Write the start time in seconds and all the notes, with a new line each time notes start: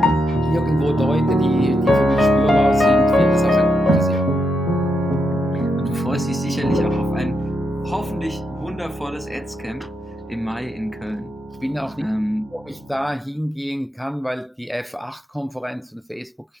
0.03 D#2 A#5
0.35 A#2
0.67 D#3
0.97 A#2
1.28 F#3
1.59 A#2
1.87 C#2 C#5
2.18 G#2 D#5
2.49 C#3 F5
2.80 G#2 D#5
3.13 C#5
3.18 F3
3.49 G#2 D#5
3.86 F#2 C#5
4.27 C#3
4.67 F3
5.11 C#3
5.60 A#3
6.13 C#3
6.63 C#2 G#2
6.69 F3 C#4
6.75 G#4 C5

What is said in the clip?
irgendwo deute, die, die für mich spürbar sind, wird es auch ein gutes Jahr. Und du freust dich sicherlich auch auf ein hoffentlich wundervolles Ads-Camp im Mai in Köln. Ich bin auch nicht, ähm, ob ich da hingehen kann, weil die F8-Konferenz von Facebook